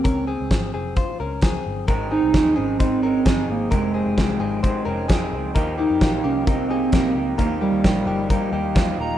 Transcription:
<<
  \new Staff \with { instrumentName = "Clean electric guitar" } { \time 4/4 \key ees \mixolydian \tempo 4 = 131 <des' bes'>8 <c' aes'>4 <c' aes'>8 <f' c''>8 <des' bes'>8 <c' aes'>4 | <ees' bes'>8 <c' aes'>4 <c' aes'>8 <ees' c''>8 <des' bes'>8 <c' aes'>4 | <ees' bes'>8 <c' aes'>4 <c' aes'>8 <ees' c''>8 <des' bes'>8 <c' aes'>4 | <ees' bes'>8 <bes g'>4 <bes g'>8 <ees' bes'>8 <c' aes'>8 <bes g'>4 |
<ees' bes'>8 <bes g'>4 <bes g'>8 <ees' bes'>8 <bes g'>8 <bes f'>4 | }
  \new Staff \with { instrumentName = "Soft synth lead" } { \time 4/4 \key ees \mixolydian c'4. r2 r8 | r8 ees'4 des'8 c'4. bes8 | aes2. r4 | r8 ees'4 des'8 c'2 |
bes8 g2. bes''8 | }
  \new Staff \with { instrumentName = "Clean electric guitar" } { \time 4/4 \key ees \mixolydian r1 | <aes, ees aes c' ees'>4 <aes, ees aes c' ees'>4 <ees aes c' ees'>8 <aes c' ees'>8 <aes, ees aes c' ees'>8 <aes c' ees'>8 | <f, c ees aes c'>4 <f, c ees aes c'>4 <c ees aes c'>8 <ees aes c'>8 <f, c ees aes c'>8 <ees aes c'>8 | <ees f bes ees' g'>4 <ees f bes ees' g'>4 <f bes ees' g'>8 <bes ees' g'>8 <ees f bes ees' g'>8 <bes ees' g'>8 |
<ees f bes ees' g'>4 <ees f bes ees' g'>4 <f bes ees' g'>8 <bes ees' g'>8 <ees f bes ees' g'>8 <bes ees' g'>8 | }
  \new Staff \with { instrumentName = "Picked electric bass" } { \clef bass \time 4/4 \key ees \mixolydian des,8. des,16 aes,,8 f,,8. r16 des,4 g,,8 | aes,,8. c,16 ees,8 aes,,4. g,,8 aes,,8 | f,,8. f,,16 c,8 aes,,8. r16 f,,4 des,8 | ees,8. f,16 bes,,8 c,4. bes,,8 des,8 |
ees,8. ees,16 bes,,8 g,,8. r16 ees,4 ees,,8 | }
  \new DrumStaff \with { instrumentName = "Drums" } \drummode { \time 4/4 <hh bd>4 <hh bd sn>4 <hh bd>4 <hh bd sn>4 | <hh bd>4 <hh bd sn>4 <hh bd>4 <hh bd sn>4 | <hh bd>4 <hh bd sn>4 <hh bd>4 <hh bd sn>4 | <hh bd>4 <hh bd sn>4 <hh bd>4 <hh bd sn>4 |
<hh bd>4 <hh bd sn>4 <hh bd>4 <hh bd sn>4 | }
>>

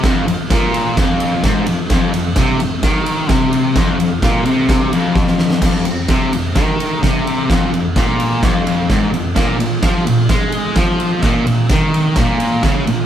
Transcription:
<<
  \new Staff \with { instrumentName = "Distorted electric guitar" } { \clef bass \time 4/4 \key bes \major \tempo 4 = 128 f,8 f,8 bes,4 f,4 aes,8 f,8 | f,8 f,8 c8 f,8 ees4 c4 | f,8 f,8 bes,8 c4 f,4. | f,8 f,8 c8 f,8 ees4 c4 |
f,8 f,8 bes,4 f,4 aes,8 f,8 | bes,8 bes,8 f8 bes,8 aes4 f4 | bes,8 bes,8 ees4 bes,4 des8 bes,8 | }
  \new DrumStaff \with { instrumentName = "Drums" } \drummode { \time 4/4 <bd cymr sn>8 cymr8 <bd cymr sn>8 cymr8 <bd cymr sn>8 cymr8 <bd cymr sn>8 cymr8 | <bd cymr sn>8 cymr8 <bd cymr sn>8 cymr8 <bd cymr sn>8 cymr8 <bd cymr sn>8 cymr8 | <bd cymr sn>8 cymr8 <bd cymr sn>8 cymr8 <bd cymr sn>8 cymr8 <bd sn>16 sn16 sn16 sn16 | <cymc bd sn>8 cymr8 <bd cymr sn>8 cymr8 <bd cymr sn>8 cymr8 <bd cymr sn>8 cymr8 |
<bd cymr sn>8 cymr8 <bd cymr sn>8 cymr8 <bd cymr sn>8 cymr8 <bd cymr sn>8 cymr8 | <bd cymr sn>8 cymr8 <bd cymr sn>8 cymr8 <bd cymr sn>8 cymr8 <bd cymr sn>8 cymr8 | <bd cymr sn>8 cymr8 <bd cymr sn>8 cymr8 <bd cymr sn>8 cymr8 <bd cymr sn>8 cymr8 | }
>>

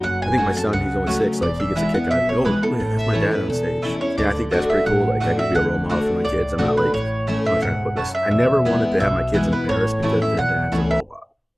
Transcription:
<<
  \new Staff \with { instrumentName = "Mandolin" } { \time 4/4 \key a \major \tempo 4 = 174 fis''8 gis''4 a''8 fis''4. r8 | d''8 e''8 e''8 fis''8 e''8 cis''8 b'8 a'8~ | a'2. r8 cis''8 | d''4. e''8 fis''4. e''8 |
fis''2 d''4. b'8 | cis''4. e''8 fis''4. e''8 | e''2 e''4. b'8 | cis''4. e''8 fis''4. e''8 | }
  \new Staff \with { instrumentName = "Fiddle" } { \time 4/4 \key a \major r1 | r1 | r8 e''8 cis''8 b'8 a'2 | r1 |
r1 | r1 | r1 | r1 | }
  \new Staff \with { instrumentName = "Mandolin" } { \time 4/4 \key a \major r4 <a fis' cis'' fis''>16 r4. r16 <a fis' cis'' fis''>16 r8. | r4 <b e' b' gis''>16 r4. r16 <b e' b' gis''>16 r8. | r4 <a e' cis'' a''>16 r4. r16 <a e' cis'' a''>16 r8. | r4 <a fis' d'' fis''>16 r4. r16 <a fis' d'' fis''>16 r8. |
r4 <a fis' d'' fis''>16 r4. r16 <a fis' d'' fis''>16 r8. | r4 <a e' cis'' a''>16 r4. r16 <a e' cis'' a''>16 r8. | r4 <b e' b' gis''>16 r4. r16 <b e' b' gis''>16 r8. | r4 <a e' cis'' a''>16 r4. r16 <a e' cis'' a''>16 r8. | }
  \new Staff \with { instrumentName = "Steel-string acoustic guitar" } { \time 4/4 \key a \major << { r4 <fis a cis' fis'>8 <cis' fis'>8 r4 <fis a cis' fis'>4 | r4 <e gis b e'>8 <b e'>8 r4 <e gis b e'>8 <b e'>8 | r4 <e a cis' e'>8 <cis' e'>8 r4 <e a cis' e'>8 <cis' e'>8 | r4 <d a d' fis'>4 r4 <d a d' fis'>8 <d' fis'>8 |
r4 <d a d' fis'>4 r4 <d a d' fis'>4 | r4 <e a cis' e'>4 r2 | r4 <e gis b e'>4 r4 <e gis b e'>8 <b e'>8 | r4 <e a cis' e'>8 <cis' e'>8 r4 <e a cis' e'>4 | } \\ { fis,2 cis2 | e,2 b,2 | a,2 e,2 | d2 a,2 |
d2 a,2 | a,2 gis,4 fis,4 | e,2 b,2 | a,2 e,2 | } >> }
  \new Staff \with { instrumentName = "Upright bass" } { \clef bass \time 4/4 \key a \major fis,,2 cis,2 | e,,2 b,,2 | a,,2 e,,2 | d,2 a,,2 |
d,2 cis,4 b,,4 | a,,2 e,,2 | e,,2 b,,2 | a,,4 a,,4 b,,4 cis,4 | }
>>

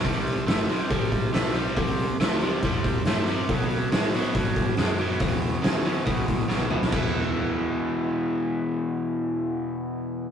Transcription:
<<
  \new Staff \with { instrumentName = "Overdriven electric guitar" } { \clef bass \time 4/4 \key e \minor \tempo 4 = 140 <c g>4 <c a>8 <c g>8 <c g>4 <c a>8 <c g>8 | <c g>4 <c a>8 <c g>8 <c g>4 <c a>8 <c g>8 | <b, fis>4 <b, gis>8 <b, fis>8 <b, fis>4 <b, gis>8 <b, fis>8 | <e, b,>4 <e, cis>8 <e, b,>8 <e, b,>4 <e, cis>8 <e, b,>8 |
<e, b, e>1~ | <e, b, e>1 | }
  \new Staff \with { instrumentName = "Picked electric bass" } { \clef bass \time 4/4 \key e \minor c,4 g,,8 r8 a,,4 b,,4 | c,4 d,4 e,4 g,4 | b,4 a,4 g,4 fis,4 | e,4 d,4 c,4 b,,4 |
e,,1~ | e,,1 | }
  \new DrumStaff \with { instrumentName = "Drums" } \drummode { \time 4/4 <hho bd>8 hho8 <hho sn>8 hho8 <hho bd>8 <hho bd>8 <hho sn>8 hho8 | <hho bd>8 hho8 <hho sn>8 hho8 <hho bd>8 <hho bd>8 <hho sn>8 hho8 | <hho bd>8 hho8 <hho sn>8 hho8 <hho bd>8 <hho bd>8 <hho sn>8 hho8 | <hho bd>8 hho8 <hho sn>8 hho8 <hho bd>8 <hho bd>8 sn8 toml16 sn16 |
<cymc bd>4 r4 r4 r4 | r4 r4 r4 r4 | }
>>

